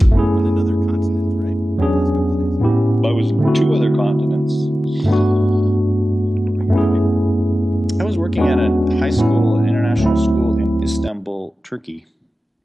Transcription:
0.00 0.14 F1 medium
0.00 0.11 G#3 medium
0.00 0.10 A3 medium
0.00 0.11 E4 medium
0.00 0.16 F#4 medium
0.00 kick medium
0.00 closed hi-hat soft
0.10 1.73 F#2 medium
0.10 1.74 A3 medium
0.10 1.75 B3 medium
0.15 1.76 C#4 medium
0.15 1.77 E4 medium
0.15 1.78 G#4 medium
1.78 2.61 E2 medium
1.78 2.61 F#3 medium
1.78 2.60 B3 medium
1.78 2.62 C#4 medium
1.78 2.63 D4 medium
1.82 2.63 G#4 medium
2.60 3.43 A2 medium
2.60 3.43 B3 medium
2.60 2.70 C4 soft
2.60 3.44 E4 medium
2.65 3.45 G4 medium
2.69 3.47 C#4 medium
3.38 5.02 D3 medium
3.38 5.03 A3 medium
3.43 5.04 C4 medium
3.43 5.06 E4 medium
3.48 5.07 F#4 medium
5.03 6.67 G2 medium
5.03 6.68 A3 medium
5.08 6.69 B3 medium
5.08 6.70 D4 medium
5.12 6.71 F#4 medium
6.68 8.31 F#2 medium
6.68 8.32 A3 medium
6.68 8.33 B3 medium
6.74 8.34 C#4 medium
6.74 8.35 E4 medium
6.74 8.36 G#4 medium
8.36 9.19 E2 medium
8.36 9.19 G#3 medium
8.36 9.17 B3 medium
8.36 9.18 C#4 medium
8.36 9.21 D4 medium
8.41 9.21 F#4 medium
9.16 10.00 A2 medium
9.16 10.00 G3 medium
9.16 10.01 B3 medium
9.16 10.01 C#4 medium
9.20 10.02 E4 medium
9.96 11.08 D2 medium
9.96 11.08 F#3 medium
10.01 11.08 A3 medium
10.01 11.08 C4 medium
10.06 11.08 E4 medium

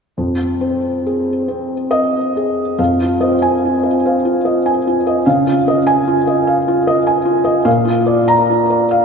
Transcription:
0.18 2.75 F2 soft
0.61 1.29 C4 soft
1.06 1.73 G#4 soft
1.48 2.17 C4 soft
1.91 2.62 D#5 medium
2.37 2.80 G#4 soft
2.79 5.21 F2 soft
2.79 3.12 F5 soft
3.02 3.34 F4 soft
3.21 3.87 C4 soft
3.21 3.54 D#5 soft
3.42 3.75 G#5 medium
3.65 3.96 F4 soft
3.83 4.15 D#5 soft
4.06 4.69 C4 soft
4.06 4.37 F5 soft
4.25 4.56 F4 soft
4.45 4.77 D#5 soft
4.66 4.97 G#5 soft
4.87 5.18 F4 soft
5.07 5.26 D#5 soft
5.26 7.63 C#3 medium
5.26 5.58 F5 medium
5.47 5.78 F4 soft
5.68 5.99 D#5 medium
5.87 6.18 G#5 medium
6.07 6.39 F4 soft
6.27 6.59 D#5 soft
6.47 6.79 F5 medium
6.68 6.99 F4 medium
6.87 7.18 D#5 medium
7.07 7.38 G#5 medium
7.25 7.57 F4 soft
7.45 7.65 D#5 medium
7.65 9.04 A#2 medium
7.65 7.98 F5 medium
7.85 8.19 F4 soft
8.06 8.40 D5 medium
8.28 8.61 A#5 medium
8.50 8.83 F4 soft
8.70 9.03 D5 soft
8.91 9.04 F5 medium

